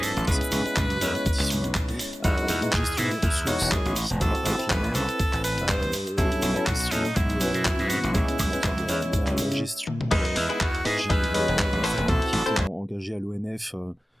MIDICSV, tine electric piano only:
0, 0, Header, 1, 2, 480
1, 0, Start_track
1, 0, Key_signature, 4, "major"
1, 0, Tempo, 491803
1, 270, Time_signature, 4, 2, 24, 8
1, 12367, End_track
2, 0, Start_track
2, 0, Title_t, "Tine electric piano"
2, 0, Program_c, 0, 4
2, 0, Note_on_c, 0, 54, 90
2, 0, Note_on_c, 0, 59, 82
2, 0, Note_on_c, 0, 61, 85
2, 0, Note_on_c, 0, 64, 83
2, 0, Note_on_c, 0, 71, 102
2, 241, Note_off_c, 0, 54, 0
2, 244, Note_off_c, 0, 59, 0
2, 247, Note_off_c, 0, 61, 0
2, 248, Note_off_c, 0, 64, 0
2, 251, Note_off_c, 0, 71, 0
2, 268, Note_on_c, 0, 56, 83
2, 270, Note_on_c, 0, 59, 78
2, 272, Note_on_c, 0, 61, 80
2, 275, Note_on_c, 0, 64, 79
2, 275, Note_on_c, 0, 68, 97
2, 611, Note_off_c, 0, 56, 0
2, 612, Note_off_c, 0, 59, 0
2, 613, Note_off_c, 0, 61, 0
2, 614, Note_off_c, 0, 64, 0
2, 615, Note_off_c, 0, 68, 0
2, 641, Note_on_c, 0, 56, 77
2, 645, Note_on_c, 0, 59, 70
2, 647, Note_on_c, 0, 61, 70
2, 648, Note_on_c, 0, 64, 72
2, 651, Note_on_c, 0, 71, 85
2, 829, Note_off_c, 0, 56, 0
2, 831, Note_off_c, 0, 59, 0
2, 832, Note_off_c, 0, 61, 0
2, 833, Note_off_c, 0, 64, 0
2, 834, Note_off_c, 0, 71, 0
2, 982, Note_on_c, 0, 56, 77
2, 987, Note_on_c, 0, 59, 74
2, 992, Note_on_c, 0, 61, 72
2, 996, Note_on_c, 0, 64, 71
2, 1001, Note_on_c, 0, 73, 86
2, 2161, Note_off_c, 0, 56, 0
2, 2163, Note_off_c, 0, 59, 0
2, 2166, Note_off_c, 0, 61, 0
2, 2168, Note_off_c, 0, 64, 0
2, 2170, Note_off_c, 0, 73, 0
2, 2183, Note_on_c, 0, 56, 91
2, 2186, Note_on_c, 0, 59, 86
2, 2188, Note_on_c, 0, 63, 85
2, 2190, Note_on_c, 0, 64, 86
2, 2194, Note_on_c, 0, 71, 101
2, 2528, Note_off_c, 0, 56, 0
2, 2530, Note_off_c, 0, 59, 0
2, 2531, Note_off_c, 0, 63, 0
2, 2532, Note_off_c, 0, 64, 0
2, 2534, Note_off_c, 0, 71, 0
2, 2559, Note_on_c, 0, 56, 79
2, 2560, Note_on_c, 0, 59, 72
2, 2563, Note_on_c, 0, 63, 72
2, 2566, Note_on_c, 0, 64, 73
2, 2568, Note_on_c, 0, 71, 86
2, 2748, Note_off_c, 0, 56, 0
2, 2748, Note_off_c, 0, 59, 0
2, 2750, Note_off_c, 0, 63, 0
2, 2752, Note_off_c, 0, 64, 0
2, 2752, Note_off_c, 0, 71, 0
2, 2901, Note_on_c, 0, 56, 82
2, 2903, Note_on_c, 0, 59, 76
2, 2906, Note_on_c, 0, 63, 76
2, 2908, Note_on_c, 0, 64, 76
2, 2912, Note_on_c, 0, 71, 92
2, 3039, Note_off_c, 0, 56, 0
2, 3040, Note_off_c, 0, 59, 0
2, 3042, Note_off_c, 0, 63, 0
2, 3042, Note_off_c, 0, 64, 0
2, 3045, Note_off_c, 0, 71, 0
2, 3380, Note_on_c, 0, 56, 88
2, 3383, Note_on_c, 0, 59, 84
2, 3384, Note_on_c, 0, 63, 82
2, 3387, Note_on_c, 0, 64, 83
2, 3390, Note_on_c, 0, 73, 98
2, 3853, Note_off_c, 0, 56, 0
2, 3854, Note_off_c, 0, 59, 0
2, 3855, Note_off_c, 0, 63, 0
2, 3856, Note_off_c, 0, 64, 0
2, 3857, Note_off_c, 0, 73, 0
2, 4100, Note_on_c, 0, 60, 87
2, 4105, Note_on_c, 0, 64, 79
2, 4110, Note_on_c, 0, 66, 93
2, 4447, Note_off_c, 0, 60, 0
2, 4449, Note_off_c, 0, 64, 0
2, 4452, Note_off_c, 0, 66, 0
2, 4473, Note_on_c, 0, 60, 79
2, 4479, Note_on_c, 0, 64, 70
2, 4484, Note_on_c, 0, 69, 85
2, 4665, Note_off_c, 0, 60, 0
2, 4668, Note_off_c, 0, 64, 0
2, 4670, Note_off_c, 0, 69, 0
2, 4813, Note_on_c, 0, 60, 80
2, 4824, Note_on_c, 0, 64, 73
2, 4833, Note_on_c, 0, 71, 90
2, 5769, Note_off_c, 0, 60, 0
2, 5775, Note_off_c, 0, 64, 0
2, 5779, Note_off_c, 0, 71, 0
2, 6024, Note_on_c, 0, 54, 93
2, 6026, Note_on_c, 0, 59, 86
2, 6028, Note_on_c, 0, 61, 86
2, 6030, Note_on_c, 0, 64, 88
2, 6034, Note_on_c, 0, 69, 107
2, 6369, Note_off_c, 0, 54, 0
2, 6370, Note_off_c, 0, 59, 0
2, 6371, Note_off_c, 0, 61, 0
2, 6372, Note_off_c, 0, 64, 0
2, 6374, Note_off_c, 0, 69, 0
2, 6395, Note_on_c, 0, 54, 78
2, 6398, Note_on_c, 0, 59, 74
2, 6400, Note_on_c, 0, 61, 74
2, 6404, Note_on_c, 0, 64, 75
2, 6405, Note_on_c, 0, 69, 88
2, 6586, Note_off_c, 0, 54, 0
2, 6588, Note_off_c, 0, 59, 0
2, 6589, Note_off_c, 0, 61, 0
2, 6590, Note_off_c, 0, 64, 0
2, 6591, Note_off_c, 0, 69, 0
2, 6746, Note_on_c, 0, 54, 83
2, 6749, Note_on_c, 0, 59, 77
2, 6751, Note_on_c, 0, 61, 76
2, 6752, Note_on_c, 0, 64, 79
2, 6755, Note_on_c, 0, 69, 96
2, 6882, Note_off_c, 0, 54, 0
2, 6883, Note_off_c, 0, 59, 0
2, 6884, Note_off_c, 0, 61, 0
2, 6885, Note_off_c, 0, 64, 0
2, 6886, Note_off_c, 0, 69, 0
2, 7220, Note_on_c, 0, 54, 94
2, 7224, Note_on_c, 0, 59, 86
2, 7228, Note_on_c, 0, 61, 86
2, 7233, Note_on_c, 0, 64, 87
2, 7238, Note_on_c, 0, 71, 101
2, 7920, Note_off_c, 0, 54, 0
2, 7922, Note_off_c, 0, 59, 0
2, 7924, Note_off_c, 0, 61, 0
2, 7926, Note_off_c, 0, 64, 0
2, 7929, Note_off_c, 0, 71, 0
2, 7943, Note_on_c, 0, 56, 89
2, 7944, Note_on_c, 0, 59, 80
2, 7948, Note_on_c, 0, 61, 81
2, 7949, Note_on_c, 0, 64, 80
2, 7952, Note_on_c, 0, 68, 95
2, 8289, Note_off_c, 0, 56, 0
2, 8289, Note_off_c, 0, 59, 0
2, 8291, Note_off_c, 0, 61, 0
2, 8291, Note_off_c, 0, 64, 0
2, 8293, Note_off_c, 0, 68, 0
2, 8320, Note_on_c, 0, 56, 77
2, 8322, Note_on_c, 0, 59, 72
2, 8324, Note_on_c, 0, 61, 75
2, 8327, Note_on_c, 0, 64, 73
2, 8330, Note_on_c, 0, 71, 88
2, 8509, Note_off_c, 0, 56, 0
2, 8509, Note_off_c, 0, 59, 0
2, 8511, Note_off_c, 0, 61, 0
2, 8512, Note_off_c, 0, 64, 0
2, 8513, Note_off_c, 0, 71, 0
2, 8661, Note_on_c, 0, 56, 83
2, 8667, Note_on_c, 0, 59, 75
2, 8671, Note_on_c, 0, 61, 75
2, 8676, Note_on_c, 0, 64, 74
2, 8681, Note_on_c, 0, 73, 89
2, 9386, Note_off_c, 0, 56, 0
2, 9389, Note_off_c, 0, 59, 0
2, 9391, Note_off_c, 0, 61, 0
2, 9393, Note_off_c, 0, 64, 0
2, 9396, Note_off_c, 0, 73, 0
2, 9867, Note_on_c, 0, 56, 93
2, 9867, Note_on_c, 0, 59, 85
2, 9871, Note_on_c, 0, 75, 87
2, 9872, Note_on_c, 0, 52, 90
2, 9875, Note_on_c, 0, 71, 107
2, 10210, Note_off_c, 0, 56, 0
2, 10211, Note_off_c, 0, 59, 0
2, 10212, Note_off_c, 0, 75, 0
2, 10213, Note_off_c, 0, 52, 0
2, 10214, Note_off_c, 0, 71, 0
2, 10238, Note_on_c, 0, 56, 80
2, 10241, Note_on_c, 0, 59, 73
2, 10244, Note_on_c, 0, 63, 71
2, 10245, Note_on_c, 0, 64, 73
2, 10248, Note_on_c, 0, 71, 88
2, 10427, Note_off_c, 0, 56, 0
2, 10429, Note_off_c, 0, 59, 0
2, 10430, Note_off_c, 0, 63, 0
2, 10431, Note_off_c, 0, 64, 0
2, 10432, Note_off_c, 0, 71, 0
2, 10585, Note_on_c, 0, 56, 84
2, 10588, Note_on_c, 0, 59, 78
2, 10590, Note_on_c, 0, 63, 79
2, 10591, Note_on_c, 0, 64, 80
2, 10594, Note_on_c, 0, 71, 93
2, 10721, Note_off_c, 0, 56, 0
2, 10723, Note_off_c, 0, 59, 0
2, 10724, Note_off_c, 0, 63, 0
2, 10724, Note_off_c, 0, 64, 0
2, 10726, Note_off_c, 0, 71, 0
2, 11064, Note_on_c, 0, 56, 96
2, 11066, Note_on_c, 0, 59, 86
2, 11068, Note_on_c, 0, 75, 88
2, 11072, Note_on_c, 0, 52, 86
2, 11075, Note_on_c, 0, 73, 102
2, 11534, Note_off_c, 0, 56, 0
2, 11536, Note_off_c, 0, 59, 0
2, 11537, Note_off_c, 0, 75, 0
2, 11538, Note_off_c, 0, 52, 0
2, 11540, Note_off_c, 0, 73, 0
2, 11784, Note_on_c, 0, 60, 88
2, 11789, Note_on_c, 0, 64, 83
2, 11795, Note_on_c, 0, 66, 99
2, 12129, Note_off_c, 0, 60, 0
2, 12131, Note_off_c, 0, 64, 0
2, 12134, Note_off_c, 0, 66, 0
2, 12159, Note_on_c, 0, 60, 81
2, 12165, Note_on_c, 0, 64, 74
2, 12170, Note_on_c, 0, 69, 89
2, 12348, Note_off_c, 0, 60, 0
2, 12351, Note_off_c, 0, 64, 0
2, 12353, Note_off_c, 0, 69, 0
2, 12367, End_track
0, 0, End_of_file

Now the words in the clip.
ça fait beaucoup de, répétitions, mais euh, une gestion des ressources euh, qui ne va pas être la même, euh, la question de comment dire la, gestion, j'ai la, famille qui était en, engagée à l'ONF,